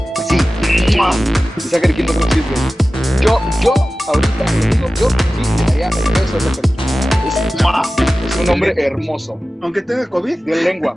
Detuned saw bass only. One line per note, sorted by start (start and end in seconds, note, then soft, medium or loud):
0.30 0.38 C2 loud
0.40 0.76 A1 loud
0.78 0.99 A1 medium
1.02 1.23 A1 medium
1.26 1.47 A1 loud
1.84 2.30 A1 loud
2.32 2.54 G1 loud
2.56 2.67 C2 loud
2.94 3.26 C2 loud
3.28 3.63 A1 loud
4.14 4.22 C2 loud
4.24 4.59 A1 loud
4.62 5.07 A1 loud
5.10 5.32 B1 loud
5.34 5.42 A1 loud
5.44 5.55 A1 loud
5.58 5.66 A1 loud
5.68 6.14 A1 loud
6.16 6.38 G1 medium
6.40 6.52 C2 loud
6.78 7.10 C2 medium
7.12 7.48 A1 loud
7.98 8.06 C2 loud
8.08 8.44 A1 loud
8.46 8.54 A1 medium